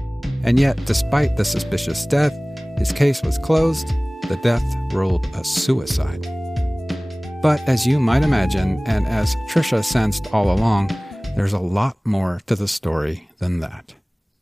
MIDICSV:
0, 0, Header, 1, 5, 480
1, 0, Start_track
1, 0, Key_signature, 0, "minor"
1, 0, Tempo, 666667
1, 650, Time_signature, 4, 2, 24, 8
1, 8213, End_track
2, 0, Start_track
2, 0, Title_t, "Ocarina"
2, 0, Program_c, 0, 79
2, 0, Note_on_c, 0, 81, 91
2, 152, Note_off_c, 0, 81, 0
2, 658, Note_on_c, 0, 76, 88
2, 1015, Note_off_c, 0, 76, 0
2, 1042, Note_on_c, 0, 74, 71
2, 1374, Note_on_c, 0, 76, 84
2, 1385, Note_off_c, 0, 74, 0
2, 2342, Note_on_c, 0, 77, 85
2, 2353, Note_off_c, 0, 76, 0
2, 2576, Note_off_c, 0, 77, 0
2, 2580, Note_on_c, 0, 81, 97
2, 3986, Note_off_c, 0, 81, 0
2, 4503, Note_on_c, 0, 77, 90
2, 4887, Note_on_c, 0, 76, 77
2, 4897, Note_off_c, 0, 77, 0
2, 5215, Note_on_c, 0, 79, 87
2, 5225, Note_off_c, 0, 76, 0
2, 5690, Note_on_c, 0, 81, 100
2, 5701, Note_off_c, 0, 79, 0
2, 5932, Note_on_c, 0, 80, 105
2, 5943, Note_off_c, 0, 81, 0
2, 6178, Note_on_c, 0, 78, 92
2, 6189, Note_off_c, 0, 80, 0
2, 6322, Note_on_c, 0, 80, 90
2, 6332, Note_off_c, 0, 78, 0
2, 6411, Note_on_c, 0, 81, 106
2, 6422, Note_off_c, 0, 80, 0
2, 7413, Note_off_c, 0, 81, 0
2, 7625, Note_on_c, 0, 79, 70
2, 7756, Note_off_c, 0, 79, 0
2, 7771, Note_on_c, 0, 79, 73
2, 8010, Note_on_c, 0, 76, 74
2, 8021, Note_off_c, 0, 79, 0
2, 8213, Note_off_c, 0, 76, 0
2, 8213, End_track
3, 0, Start_track
3, 0, Title_t, "Vibraphone"
3, 0, Program_c, 1, 11
3, 0, Note_on_c, 1, 60, 59
3, 0, Note_on_c, 1, 64, 47
3, 0, Note_on_c, 1, 67, 49
3, 0, Note_on_c, 1, 71, 57
3, 625, Note_off_c, 1, 64, 0
3, 628, Note_off_c, 1, 60, 0
3, 629, Note_off_c, 1, 67, 0
3, 633, Note_off_c, 1, 71, 0
3, 637, Note_on_c, 1, 60, 58
3, 645, Note_on_c, 1, 64, 46
3, 654, Note_on_c, 1, 67, 48
3, 665, Note_on_c, 1, 71, 52
3, 2295, Note_off_c, 1, 60, 0
3, 2299, Note_off_c, 1, 64, 0
3, 2303, Note_off_c, 1, 67, 0
3, 2309, Note_off_c, 1, 71, 0
3, 2319, Note_on_c, 1, 60, 60
3, 2329, Note_on_c, 1, 62, 50
3, 2340, Note_on_c, 1, 65, 51
3, 2347, Note_on_c, 1, 69, 64
3, 3976, Note_off_c, 1, 60, 0
3, 3981, Note_off_c, 1, 62, 0
3, 3986, Note_off_c, 1, 65, 0
3, 3990, Note_off_c, 1, 69, 0
3, 4004, Note_on_c, 1, 60, 55
3, 4005, Note_on_c, 1, 64, 46
3, 4011, Note_on_c, 1, 65, 51
3, 4016, Note_on_c, 1, 69, 66
3, 4227, Note_off_c, 1, 60, 0
3, 4236, Note_on_c, 1, 60, 77
3, 4237, Note_off_c, 1, 65, 0
3, 4246, Note_on_c, 1, 65, 59
3, 4248, Note_off_c, 1, 64, 0
3, 4253, Note_off_c, 1, 69, 0
3, 4254, Note_on_c, 1, 67, 68
3, 4262, Note_on_c, 1, 68, 67
3, 4310, Note_on_c, 1, 69, 70
3, 4314, Note_off_c, 1, 68, 0
3, 5894, Note_off_c, 1, 60, 0
3, 5899, Note_off_c, 1, 65, 0
3, 5904, Note_off_c, 1, 67, 0
3, 5924, Note_on_c, 1, 61, 64
3, 5929, Note_off_c, 1, 69, 0
3, 5929, Note_on_c, 1, 63, 58
3, 5932, Note_on_c, 1, 68, 53
3, 5937, Note_on_c, 1, 69, 64
3, 6398, Note_on_c, 1, 60, 57
3, 6407, Note_off_c, 1, 61, 0
3, 6408, Note_on_c, 1, 64, 49
3, 6410, Note_off_c, 1, 63, 0
3, 6411, Note_off_c, 1, 68, 0
3, 6414, Note_off_c, 1, 69, 0
3, 6417, Note_on_c, 1, 67, 47
3, 6423, Note_on_c, 1, 71, 57
3, 8213, Note_off_c, 1, 60, 0
3, 8213, Note_off_c, 1, 64, 0
3, 8213, Note_off_c, 1, 67, 0
3, 8213, Note_off_c, 1, 71, 0
3, 8213, End_track
4, 0, Start_track
4, 0, Title_t, "Upright bass"
4, 0, Program_c, 2, 32
4, 0, Note_on_c, 2, 33, 85
4, 147, Note_off_c, 2, 33, 0
4, 173, Note_on_c, 2, 36, 87
4, 387, Note_off_c, 2, 36, 0
4, 411, Note_on_c, 2, 32, 74
4, 626, Note_off_c, 2, 32, 0
4, 651, Note_on_c, 2, 33, 108
4, 2062, Note_off_c, 2, 33, 0
4, 2329, Note_on_c, 2, 38, 89
4, 2463, Note_off_c, 2, 38, 0
4, 2574, Note_on_c, 2, 38, 103
4, 2788, Note_off_c, 2, 38, 0
4, 3290, Note_on_c, 2, 36, 81
4, 3506, Note_off_c, 2, 36, 0
4, 3768, Note_on_c, 2, 38, 89
4, 3985, Note_off_c, 2, 38, 0
4, 4251, Note_on_c, 2, 41, 85
4, 5759, Note_off_c, 2, 41, 0
4, 5934, Note_on_c, 2, 35, 92
4, 6148, Note_off_c, 2, 35, 0
4, 6173, Note_on_c, 2, 37, 84
4, 6305, Note_off_c, 2, 37, 0
4, 6412, Note_on_c, 2, 33, 108
4, 6627, Note_off_c, 2, 33, 0
4, 7133, Note_on_c, 2, 31, 84
4, 7347, Note_off_c, 2, 31, 0
4, 7611, Note_on_c, 2, 33, 88
4, 7826, Note_off_c, 2, 33, 0
4, 8091, Note_on_c, 2, 30, 85
4, 8213, Note_off_c, 2, 30, 0
4, 8213, End_track
5, 0, Start_track
5, 0, Title_t, "Drums"
5, 166, Note_on_c, 9, 42, 77
5, 175, Note_on_c, 9, 38, 52
5, 238, Note_off_c, 9, 42, 0
5, 247, Note_off_c, 9, 38, 0
5, 413, Note_on_c, 9, 38, 81
5, 415, Note_on_c, 9, 42, 78
5, 485, Note_off_c, 9, 38, 0
5, 487, Note_off_c, 9, 42, 0
5, 560, Note_on_c, 9, 38, 74
5, 632, Note_off_c, 9, 38, 0
5, 646, Note_on_c, 9, 42, 90
5, 648, Note_on_c, 9, 36, 90
5, 718, Note_off_c, 9, 42, 0
5, 720, Note_off_c, 9, 36, 0
5, 886, Note_on_c, 9, 42, 64
5, 889, Note_on_c, 9, 36, 71
5, 958, Note_off_c, 9, 42, 0
5, 961, Note_off_c, 9, 36, 0
5, 1122, Note_on_c, 9, 42, 87
5, 1129, Note_on_c, 9, 38, 99
5, 1194, Note_off_c, 9, 42, 0
5, 1201, Note_off_c, 9, 38, 0
5, 1276, Note_on_c, 9, 42, 41
5, 1348, Note_off_c, 9, 42, 0
5, 1365, Note_on_c, 9, 42, 60
5, 1437, Note_off_c, 9, 42, 0
5, 1609, Note_on_c, 9, 42, 83
5, 1681, Note_off_c, 9, 42, 0
5, 1849, Note_on_c, 9, 42, 76
5, 1921, Note_off_c, 9, 42, 0
5, 1996, Note_on_c, 9, 36, 78
5, 2068, Note_off_c, 9, 36, 0
5, 2080, Note_on_c, 9, 42, 83
5, 2089, Note_on_c, 9, 38, 109
5, 2152, Note_off_c, 9, 42, 0
5, 2161, Note_off_c, 9, 38, 0
5, 2328, Note_on_c, 9, 36, 95
5, 2333, Note_on_c, 9, 42, 76
5, 2400, Note_off_c, 9, 36, 0
5, 2405, Note_off_c, 9, 42, 0
5, 2565, Note_on_c, 9, 42, 99
5, 2637, Note_off_c, 9, 42, 0
5, 2719, Note_on_c, 9, 38, 35
5, 2791, Note_off_c, 9, 38, 0
5, 2803, Note_on_c, 9, 42, 69
5, 2808, Note_on_c, 9, 36, 83
5, 2875, Note_off_c, 9, 42, 0
5, 2880, Note_off_c, 9, 36, 0
5, 3041, Note_on_c, 9, 42, 77
5, 3049, Note_on_c, 9, 38, 97
5, 3113, Note_off_c, 9, 42, 0
5, 3121, Note_off_c, 9, 38, 0
5, 3193, Note_on_c, 9, 42, 44
5, 3265, Note_off_c, 9, 42, 0
5, 3288, Note_on_c, 9, 42, 57
5, 3360, Note_off_c, 9, 42, 0
5, 3530, Note_on_c, 9, 42, 73
5, 3602, Note_off_c, 9, 42, 0
5, 3671, Note_on_c, 9, 36, 76
5, 3743, Note_off_c, 9, 36, 0
5, 3769, Note_on_c, 9, 42, 71
5, 3841, Note_off_c, 9, 42, 0
5, 4002, Note_on_c, 9, 42, 77
5, 4010, Note_on_c, 9, 38, 110
5, 4074, Note_off_c, 9, 42, 0
5, 4082, Note_off_c, 9, 38, 0
5, 4250, Note_on_c, 9, 36, 95
5, 4256, Note_on_c, 9, 42, 72
5, 4322, Note_off_c, 9, 36, 0
5, 4328, Note_off_c, 9, 42, 0
5, 4488, Note_on_c, 9, 42, 100
5, 4498, Note_on_c, 9, 82, 59
5, 4560, Note_off_c, 9, 42, 0
5, 4570, Note_off_c, 9, 82, 0
5, 4639, Note_on_c, 9, 82, 39
5, 4711, Note_off_c, 9, 82, 0
5, 4726, Note_on_c, 9, 42, 58
5, 4729, Note_on_c, 9, 63, 44
5, 4729, Note_on_c, 9, 82, 49
5, 4730, Note_on_c, 9, 36, 77
5, 4798, Note_off_c, 9, 42, 0
5, 4801, Note_off_c, 9, 63, 0
5, 4801, Note_off_c, 9, 82, 0
5, 4802, Note_off_c, 9, 36, 0
5, 4881, Note_on_c, 9, 82, 37
5, 4953, Note_off_c, 9, 82, 0
5, 4962, Note_on_c, 9, 42, 89
5, 4969, Note_on_c, 9, 82, 58
5, 4970, Note_on_c, 9, 38, 113
5, 5034, Note_off_c, 9, 42, 0
5, 5041, Note_off_c, 9, 82, 0
5, 5042, Note_off_c, 9, 38, 0
5, 5114, Note_on_c, 9, 42, 44
5, 5127, Note_on_c, 9, 82, 36
5, 5186, Note_off_c, 9, 42, 0
5, 5199, Note_off_c, 9, 82, 0
5, 5206, Note_on_c, 9, 42, 60
5, 5216, Note_on_c, 9, 64, 51
5, 5216, Note_on_c, 9, 82, 38
5, 5278, Note_off_c, 9, 42, 0
5, 5288, Note_off_c, 9, 64, 0
5, 5288, Note_off_c, 9, 82, 0
5, 5361, Note_on_c, 9, 82, 37
5, 5433, Note_off_c, 9, 82, 0
5, 5451, Note_on_c, 9, 42, 72
5, 5459, Note_on_c, 9, 82, 66
5, 5523, Note_off_c, 9, 42, 0
5, 5531, Note_off_c, 9, 82, 0
5, 5597, Note_on_c, 9, 82, 48
5, 5669, Note_off_c, 9, 82, 0
5, 5688, Note_on_c, 9, 82, 41
5, 5690, Note_on_c, 9, 42, 70
5, 5760, Note_off_c, 9, 82, 0
5, 5762, Note_off_c, 9, 42, 0
5, 5838, Note_on_c, 9, 36, 72
5, 5839, Note_on_c, 9, 63, 52
5, 5839, Note_on_c, 9, 82, 37
5, 5910, Note_off_c, 9, 36, 0
5, 5911, Note_off_c, 9, 63, 0
5, 5911, Note_off_c, 9, 82, 0
5, 5921, Note_on_c, 9, 42, 89
5, 5923, Note_on_c, 9, 64, 50
5, 5923, Note_on_c, 9, 82, 45
5, 5929, Note_on_c, 9, 38, 103
5, 5993, Note_off_c, 9, 42, 0
5, 5995, Note_off_c, 9, 64, 0
5, 5995, Note_off_c, 9, 82, 0
5, 6001, Note_off_c, 9, 38, 0
5, 6068, Note_on_c, 9, 63, 65
5, 6068, Note_on_c, 9, 82, 43
5, 6140, Note_off_c, 9, 63, 0
5, 6140, Note_off_c, 9, 82, 0
5, 6168, Note_on_c, 9, 64, 48
5, 6168, Note_on_c, 9, 82, 37
5, 6174, Note_on_c, 9, 42, 76
5, 6240, Note_off_c, 9, 64, 0
5, 6240, Note_off_c, 9, 82, 0
5, 6246, Note_off_c, 9, 42, 0
5, 6320, Note_on_c, 9, 82, 40
5, 6392, Note_off_c, 9, 82, 0
5, 6410, Note_on_c, 9, 36, 89
5, 6410, Note_on_c, 9, 42, 94
5, 6416, Note_on_c, 9, 82, 55
5, 6482, Note_off_c, 9, 36, 0
5, 6482, Note_off_c, 9, 42, 0
5, 6488, Note_off_c, 9, 82, 0
5, 6559, Note_on_c, 9, 82, 43
5, 6631, Note_off_c, 9, 82, 0
5, 6647, Note_on_c, 9, 42, 59
5, 6649, Note_on_c, 9, 63, 51
5, 6649, Note_on_c, 9, 82, 48
5, 6650, Note_on_c, 9, 36, 76
5, 6719, Note_off_c, 9, 42, 0
5, 6721, Note_off_c, 9, 63, 0
5, 6721, Note_off_c, 9, 82, 0
5, 6722, Note_off_c, 9, 36, 0
5, 6801, Note_on_c, 9, 82, 35
5, 6873, Note_off_c, 9, 82, 0
5, 6885, Note_on_c, 9, 42, 85
5, 6890, Note_on_c, 9, 82, 51
5, 6893, Note_on_c, 9, 38, 110
5, 6957, Note_off_c, 9, 42, 0
5, 6962, Note_off_c, 9, 82, 0
5, 6965, Note_off_c, 9, 38, 0
5, 7035, Note_on_c, 9, 42, 46
5, 7043, Note_on_c, 9, 82, 39
5, 7107, Note_off_c, 9, 42, 0
5, 7115, Note_off_c, 9, 82, 0
5, 7129, Note_on_c, 9, 42, 57
5, 7137, Note_on_c, 9, 64, 56
5, 7137, Note_on_c, 9, 82, 37
5, 7201, Note_off_c, 9, 42, 0
5, 7209, Note_off_c, 9, 64, 0
5, 7209, Note_off_c, 9, 82, 0
5, 7283, Note_on_c, 9, 82, 42
5, 7355, Note_off_c, 9, 82, 0
5, 7374, Note_on_c, 9, 42, 79
5, 7377, Note_on_c, 9, 82, 59
5, 7446, Note_off_c, 9, 42, 0
5, 7449, Note_off_c, 9, 82, 0
5, 7514, Note_on_c, 9, 36, 72
5, 7520, Note_on_c, 9, 82, 49
5, 7525, Note_on_c, 9, 38, 34
5, 7586, Note_off_c, 9, 36, 0
5, 7592, Note_off_c, 9, 82, 0
5, 7597, Note_off_c, 9, 38, 0
5, 7612, Note_on_c, 9, 42, 69
5, 7612, Note_on_c, 9, 82, 43
5, 7684, Note_off_c, 9, 42, 0
5, 7684, Note_off_c, 9, 82, 0
5, 7764, Note_on_c, 9, 63, 58
5, 7764, Note_on_c, 9, 82, 37
5, 7836, Note_off_c, 9, 63, 0
5, 7836, Note_off_c, 9, 82, 0
5, 7841, Note_on_c, 9, 42, 84
5, 7849, Note_on_c, 9, 38, 101
5, 7852, Note_on_c, 9, 64, 51
5, 7852, Note_on_c, 9, 82, 50
5, 7913, Note_off_c, 9, 42, 0
5, 7921, Note_off_c, 9, 38, 0
5, 7924, Note_off_c, 9, 64, 0
5, 7924, Note_off_c, 9, 82, 0
5, 8000, Note_on_c, 9, 63, 60
5, 8000, Note_on_c, 9, 82, 45
5, 8072, Note_off_c, 9, 63, 0
5, 8072, Note_off_c, 9, 82, 0
5, 8094, Note_on_c, 9, 42, 73
5, 8094, Note_on_c, 9, 64, 53
5, 8094, Note_on_c, 9, 82, 40
5, 8166, Note_off_c, 9, 42, 0
5, 8166, Note_off_c, 9, 64, 0
5, 8166, Note_off_c, 9, 82, 0
5, 8213, End_track
0, 0, End_of_file